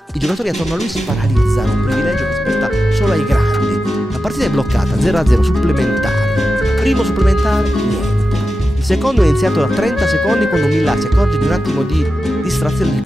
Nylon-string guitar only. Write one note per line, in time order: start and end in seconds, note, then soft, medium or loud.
1.63 1.80 G#3 medium
1.63 1.80 C4 soft
1.63 1.81 D#4 soft
1.63 1.81 G#4 medium
1.90 2.06 G#3 medium
1.90 2.06 C4 medium
1.90 2.07 D#4 medium
1.90 2.07 G#4 medium
2.46 2.63 G#3 medium
2.46 2.63 C4 medium
2.46 2.64 D#4 soft
2.46 2.64 G#4 medium
3.04 3.21 G#3 medium
3.04 3.21 C4 soft
3.04 3.21 D#4 medium
3.04 3.22 G#4 medium
3.60 3.76 G#3 medium
3.60 3.76 C4 soft
3.60 3.76 D#4 soft
3.60 3.77 G#4 medium
3.85 4.01 G#3 medium
3.85 4.01 C4 medium
3.85 4.02 D#4 medium
3.85 4.02 G#4 medium
4.41 4.58 G#3 medium
4.41 4.58 C4 medium
4.41 4.59 D#4 medium
4.41 4.59 G#4 medium
4.97 5.15 G#3 medium
4.97 5.15 C4 medium
4.97 5.16 D#4 medium
4.97 5.16 G#4 medium
5.54 5.71 G#3 medium
5.54 5.71 C#4 medium
5.54 5.71 E4 medium
5.54 5.71 G#4 medium
5.78 5.95 G#3 medium
5.78 5.96 C#4 medium
5.78 5.96 E4 medium
5.78 5.96 G#4 medium
6.36 6.53 G#3 medium
6.36 6.53 C#4 medium
6.36 6.54 E4 medium
6.36 6.54 G#4 medium
6.94 7.11 G#3 medium
6.94 7.11 C#4 medium
6.94 7.12 E4 medium
6.94 7.12 G#4 medium
7.50 7.66 G#3 medium
7.50 7.67 C#4 medium
7.50 7.67 E4 medium
7.50 7.67 G#4 medium
7.74 7.91 G#3 medium
7.74 7.91 C#4 medium
7.74 7.92 E4 medium
7.74 7.91 G#4 medium
8.31 8.48 G#3 medium
8.31 8.49 C#4 medium
8.31 8.49 E4 soft
8.31 8.50 G#4 medium
8.89 9.06 G#3 medium
8.89 9.06 C#4 medium
8.89 9.06 E4 medium
8.89 9.07 G#4 medium
9.44 9.61 G#3 medium
9.44 9.61 C4 medium
9.44 9.61 D#4 medium
9.44 9.62 G#4 medium
9.69 9.86 G#3 medium
9.69 9.86 C4 medium
9.69 9.87 D#4 medium
9.69 9.87 G#4 medium
10.27 10.44 G#3 medium
10.27 10.44 C4 medium
10.27 10.45 D#4 medium
10.27 10.45 G#4 medium
10.84 11.02 G#3 medium
10.84 11.02 C4 soft
10.84 11.02 D#4 medium
10.84 11.02 G#4 medium
11.41 11.57 G#3 medium
11.41 11.57 C4 soft
11.41 11.57 D#4 medium
11.41 11.57 G#4 medium
11.65 11.82 G#3 medium
11.65 11.82 C4 medium
11.65 11.83 D#4 medium
11.65 11.83 G#4 medium
12.23 12.40 G#3 medium
12.23 12.40 C4 medium
12.23 12.40 D#4 soft
12.23 12.41 G#4 medium
12.82 12.98 G#3 medium
12.82 12.99 C4 medium
12.82 12.99 D#4 soft
12.82 12.99 G#4 medium